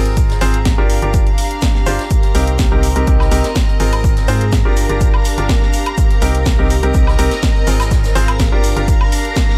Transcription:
Already playing: fm bass G#1, grand piano C4 F4 G#4 A#4, string section C4 G4 D#5 A#5
0.06 closed hi-hat
0.17 kick, closed hi-hat, shaker
0.26 string section G#4, snare, closed hi-hat
0.38 fm bass G#1, grand piano C4 F4 G#4 C5, string section F5, open hi-hat, shaker
0.54 closed hi-hat
0.65 kick, snare, closed hi-hat, shaker
0.78 fm bass G1, grand piano D4 F4 G4 A#4
0.90 string section D4, open hi-hat
1.02 fm bass G1, grand piano D4 F4 G4 A#4, closed hi-hat
1.14 kick, closed hi-hat, shaker
1.21 string section G4
1.27 closed hi-hat
1.38 open hi-hat, shaker
1.51 closed hi-hat
1.61 kick, snare, closed hi-hat, shaker
1.75 snare
1.86 fm bass G1, grand piano D4 F4 G4 C5, open hi-hat, shaker
1.99 snare, closed hi-hat
2.10 string section C4, string machine A#4 A#5, kick, closed hi-hat, shaker
2.23 closed hi-hat
2.35 fm bass C2, grand piano C4 D#4 G4 A#4, open hi-hat, shaker
2.47 closed hi-hat
2.59 kick, snare, closed hi-hat, shaker
2.72 fm bass C2, grand piano C4 D#4 G4 A#4
2.83 open hi-hat, shaker
2.96 fm bass C2, grand piano C4 D#4 G4 A#4, string section D#5, closed hi-hat
3.07 fm bass C2, grand piano C4 D#4 G4 A#4, kick, closed hi-hat, shaker
3.20 snare, high woodblock
3.31 fm bass C2, grand piano C4 D#4 G4 A#4, open hi-hat, shaker
3.43 snare, closed hi-hat
3.55 kick, snare, closed hi-hat, shaker
3.69 closed hi-hat
3.79 fm bass G#1, grand piano C4 F4 G#4 A#4, open hi-hat
3.93 closed hi-hat, high woodblock
4.04 kick, closed hi-hat, shaker
4.16 snare, closed hi-hat
4.28 fm bass G#2, grand piano C4 F4 G#4 C5, open hi-hat, shaker
4.37 string section G#4 F5, closed hi-hat
4.52 kick, snare, closed hi-hat, shaker
4.65 fm bass G1, grand piano D4 F4 G4 A#4
4.76 string section D4, open hi-hat, shaker
4.89 fm bass G1, grand piano D4 F4 G4 A#4, closed hi-hat
5.01 kick, closed hi-hat, shaker
5.11 string section G4, high woodblock
5.25 open hi-hat, shaker
5.38 fm bass G1, grand piano D4 F4 G4 A#4, closed hi-hat
5.49 kick, snare, closed hi-hat, shaker
5.62 snare
5.73 open hi-hat, shaker
5.86 closed hi-hat, high woodblock
5.97 string section C4, kick, closed hi-hat, shaker
6.11 closed hi-hat
6.22 fm bass C2, grand piano C4 D#4 G4 A#4, open hi-hat, shaker
6.35 closed hi-hat
6.46 kick, snare, closed hi-hat, shaker
6.59 fm bass C2, grand piano C4 D#4 G4 A#4
6.70 open hi-hat, shaker
6.83 fm bass C2, grand piano C4 D#4 G4 A#4, string section D#5, closed hi-hat
6.94 fm bass C2, grand piano C4 D#4 G4 A#4, kick, closed hi-hat, shaker
7.07 snare, high woodblock
7.19 fm bass C2, grand piano C4 D#4 G4 A#4, open hi-hat, shaker
7.31 snare, closed hi-hat
7.43 kick, snare, closed hi-hat, shaker
7.56 closed hi-hat
7.67 fm bass G#1, grand piano C4 F4 G#4 A#4, snare, open hi-hat, shaker
7.80 snare, closed hi-hat, high woodblock, shaker
7.91 kick, snare, closed hi-hat, shaker
8.04 snare, closed hi-hat, shaker
8.15 fm bass G#1, grand piano C4 F4 G#4 C5, open hi-hat, shaker
8.20 string section G#4
8.24 string section F5 A#5
8.28 closed hi-hat, high woodblock
8.39 kick, snare, closed hi-hat, shaker
8.52 fm bass G1, grand piano D4 F4 G4 A#4
8.64 string section D4, open hi-hat, shaker
8.76 fm bass G1, grand piano D4 F4 G4 A#4, closed hi-hat
8.88 kick, closed hi-hat, shaker
9.01 high woodblock
9.12 string section G4, open hi-hat, shaker
9.25 closed hi-hat
9.36 kick, snare, closed hi-hat, shaker
9.49 snare

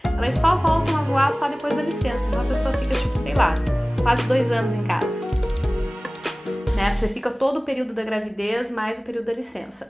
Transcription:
0.04 808-style bass C#2, string section C#3 C#4 F4 G#4, felt piano F3 G#3 C#4 F4 G#4, grand piano F5, kick, closed hi-hat
0.25 808-style bass C#3, closed hi-hat
0.36 808-style bass G#2, grand piano D#5, kick, closed hi-hat
0.57 808-style bass F2
0.66 808-style bass G#2, felt piano F3 G#3 C#4 F4 G#4, grand piano C#5, kick, closed hi-hat
0.76 felt piano F3 G#3 C#4 F4 G#4
0.87 snare, clap, closed hi-hat
1.09 grand piano B4
1.29 grand piano A#4
1.60 closed hi-hat
1.70 felt piano D#3 G#3 B3 D#4 G#4, string section G#3 B3 D#4, grand piano A#4, closed hi-hat
1.91 grand piano G#4, closed hi-hat
2.01 808-style bass G#1, kick, closed hi-hat
2.12 grand piano B4
2.32 felt piano D#3 G#3 B3 D#4 F#4, grand piano C#5, closed hi-hat
2.42 felt piano D#3 G#3 B3 D#4 G#4
2.53 grand piano D#5
2.74 808-style bass G#1, grand piano C#5, cross-stick
2.84 closed hi-hat
2.94 grand piano B4, snare, clap, closed hi-hat
3.05 808-style bass G#1, kick
3.15 808-style bass G#1, felt piano D#3 G#3 B3 D#4 G#4, kick, closed hi-hat
3.35 808-style bass A#1, felt piano D3 F3 A#3 F4 A#4, string section D3 F3 A#3, grand piano D#5, kick, closed hi-hat
3.56 closed hi-hat
3.67 808-style bass A#2, grand piano D5, kick, closed hi-hat
3.97 808-style bass A#2, felt piano F3 A#3 D4 F4 A#4, grand piano B4, kick, closed hi-hat
4.08 felt piano F3 A#3 D4 F4 A#4
4.18 snare, clap, closed hi-hat
4.39 grand piano A#4
4.61 grand piano G#4
4.91 closed hi-hat
5.00 string section D#3 D#4 F#4 A#4, felt piano F#3 A#3 D#4 F#4 A#4, grand piano G#4, closed hi-hat
5.22 grand piano F#4, closed hi-hat
5.29 808-style bass D#1, kick, closed hi-hat
5.36 closed hi-hat
5.43 grand piano A#4, closed hi-hat
5.50 808-style bass D#2, closed hi-hat
5.57 closed hi-hat
5.63 808-style bass D#1, felt piano F#3 A#3 D#4 F#4 G#4, grand piano A#4, kick, closed hi-hat
5.73 felt piano F#3 A#3 D#4 F#4 A#4
6.05 cross-stick
6.15 closed hi-hat
6.25 snare, clap, closed hi-hat
6.45 felt piano F#3 A#3 D#4 F#4 A#4, open hi-hat
6.67 808-style bass D#1, string section D#3 D#4 F#4 A#4, felt piano A#3 D#4 F#4 A#4, grand piano A#4, kick, crash

